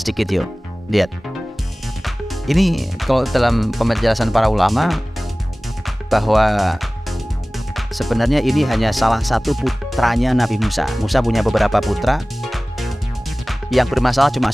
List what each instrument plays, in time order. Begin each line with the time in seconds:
Already playing: synth stab C4 D#4 F4 G#4, analog synth pad G#5
0.05 acid bass D#2
0.16 acid bass D#2
0.29 cross-stick
0.40 acid bass F3, synth stab C4 D#4 F4 G#4
0.64 acid bass F2
0.88 acid bass G#3
1.01 acid bass F3
1.11 acid bass F2
1.24 acid bass C3, synth stab C4 D#4 F4 G#4
1.35 acid bass F3, synth stab C4 D#4 F4 C5
1.59 acid bass F2, analog synth pad G#5, kick, closed hi-hat, crash
1.72 sub bass F1, acid bass F1, closed hi-hat
1.83 sub bass F1, acid bass A#2, open hi-hat
1.96 acid bass F2, closed hi-hat
2.06 acid bass D#2, kick, clap, closed hi-hat
2.20 soft synth lead G#4, cross-stick, mid tom
2.30 sub bass F1, synth stab C4 D#4 F4 G#4, soft synth lead G#4, mid tom, open hi-hat
2.44 acid bass C3
2.54 soft synth lead G#4, kick, closed hi-hat
2.67 soft synth lead G#4, closed hi-hat
2.78 sub bass F2, open hi-hat
2.91 acid bass F2, closed hi-hat
3.01 acid bass D#2, kick, clap, closed hi-hat
3.15 mid tom
3.25 sub bass F1, acid bass F2, synth stab C4 D#4 F4 G#4, open hi-hat
3.39 acid bass D#2, closed hi-hat, mid tom
3.49 acid bass F2, kick, closed hi-hat
3.62 sub bass F1, acid bass F1, closed hi-hat
3.73 sub bass F1, acid bass A#2, cross-stick, open hi-hat
3.86 acid bass F2, closed hi-hat
3.97 acid bass D#2, kick, clap, closed hi-hat
4.10 cross-stick, closed hi-hat, mid tom
4.21 sub bass F1, synth stab C4 D#4 F4 G#4, mid tom, open hi-hat
4.34 acid bass C3, closed hi-hat
4.45 kick, closed hi-hat
4.58 closed hi-hat
4.68 sub bass F2, open hi-hat
4.82 acid bass F2, synth stab C4 D#4 F4 G#4, closed hi-hat
4.92 acid bass D#2, kick, clap, closed hi-hat
5.06 mid tom
5.16 sub bass F1, acid bass F2, synth stab C4 D#4 F4 G#4, open hi-hat
5.29 acid bass D#2, closed hi-hat, mid tom
5.40 acid bass F2, kick, closed hi-hat
5.53 sub bass F1, acid bass F1, closed hi-hat
5.63 sub bass F1, acid bass A#2, open hi-hat
5.77 acid bass F2, closed hi-hat
5.87 acid bass D#2, kick, clap, closed hi-hat
6.00 cross-stick, mid tom
6.11 sub bass F1, synth stab C4 D#4 F4 G#4, mid tom, open hi-hat
6.24 acid bass C3
6.35 kick, closed hi-hat
6.48 closed hi-hat
6.59 sub bass F2, open hi-hat
6.72 acid bass F2, closed hi-hat
6.82 acid bass D#2, kick, clap, closed hi-hat
6.96 mid tom
7.06 sub bass F1, acid bass F2, synth stab C4 D#4 F4 G#4, open hi-hat
7.20 acid bass D#2, closed hi-hat, mid tom
7.30 acid bass F2, kick, closed hi-hat
7.43 sub bass F1, acid bass F1, closed hi-hat
7.54 sub bass F1, acid bass A#2, cross-stick, open hi-hat
7.67 acid bass F2, closed hi-hat
7.77 acid bass D#2, kick, clap, closed hi-hat
7.91 cross-stick, closed hi-hat, mid tom
8.02 sub bass F1, synth stab C4 D#4 F4 G#4, mid tom, open hi-hat
8.15 acid bass C3, closed hi-hat
8.26 kick, closed hi-hat
8.39 closed hi-hat
8.49 sub bass F2, acid bass G#3, open hi-hat
8.62 acid bass F3, synth stab C4 D#4 F4 G#4, closed hi-hat
8.73 acid bass F2, kick, clap, closed hi-hat
8.86 acid bass C3, mid tom
8.97 sub bass F1, acid bass F3, synth stab C4 D#4 F4 G#4, open hi-hat
9.10 closed hi-hat, mid tom
9.21 acid bass A#2, kick, closed hi-hat
9.34 sub bass A#1, acid bass A#1, closed hi-hat
9.45 sub bass A#1, acid bass D#3, open hi-hat
9.58 acid bass A#2, closed hi-hat
9.68 acid bass G#2, kick, clap, closed hi-hat
9.82 soft synth lead C#5, cross-stick, mid tom
9.92 sub bass A#1, synth stab F4 G#4 A#4 C#5, soft synth lead C#5, mid tom, open hi-hat
10.05 acid bass F3
10.16 kick, closed hi-hat
10.29 acid bass A#2, closed hi-hat
10.40 sub bass A#2, open hi-hat
10.53 closed hi-hat
10.63 acid bass G#2, kick, clap, closed hi-hat
10.77 soft synth lead A#4, mid tom
10.87 sub bass A#1, acid bass A#2, synth stab F4 G#4 A#4 C#5, soft synth lead A#4, open hi-hat
11.01 acid bass G#2, closed hi-hat, mid tom
11.11 acid bass A#2, kick, closed hi-hat
11.24 sub bass A#1, acid bass A#1, closed hi-hat
11.35 sub bass A#1, acid bass D#3, soft synth lead G#4, cross-stick, open hi-hat
11.48 acid bass A#2, closed hi-hat
11.58 acid bass G#2, kick, clap, closed hi-hat
11.72 cross-stick, closed hi-hat, mid tom
11.83 sub bass A#1, synth stab F4 G#4 A#4 C#5, mid tom, open hi-hat
11.96 acid bass F3, closed hi-hat
12.06 kick, closed hi-hat
12.20 acid bass A#2, closed hi-hat
12.30 sub bass A#2, open hi-hat
12.43 synth stab F4 G#4 A#4 C#5, closed hi-hat
12.54 acid bass G#2, kick, clap, closed hi-hat
12.67 mid tom
12.78 sub bass A#1, acid bass A#2, synth stab F4 G#4 A#4 C5, open hi-hat
12.91 acid bass G#2, closed hi-hat, mid tom
13.02 acid bass A#2, kick, closed hi-hat
13.15 sub bass A#1, acid bass A#1, closed hi-hat
13.25 sub bass A#1, acid bass D#3, open hi-hat
13.39 acid bass A#2, closed hi-hat
13.49 acid bass G#2, kick, clap, closed hi-hat
13.63 cross-stick, mid tom
13.73 sub bass A#1, synth stab F4 G#4 A#4 C#5, mid tom, open hi-hat
13.86 acid bass F3
13.97 kick, closed hi-hat
14.10 acid bass A#2, closed hi-hat
14.21 sub bass A#2, open hi-hat
14.34 closed hi-hat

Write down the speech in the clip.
sedikit yuk. Lihat. Ini kalau dalam penjelasan para ulama bahwa sebenarnya ini hanya salah satu putranya Nabi Musa. Musa punya beberapa putra, yang bermasalah cuma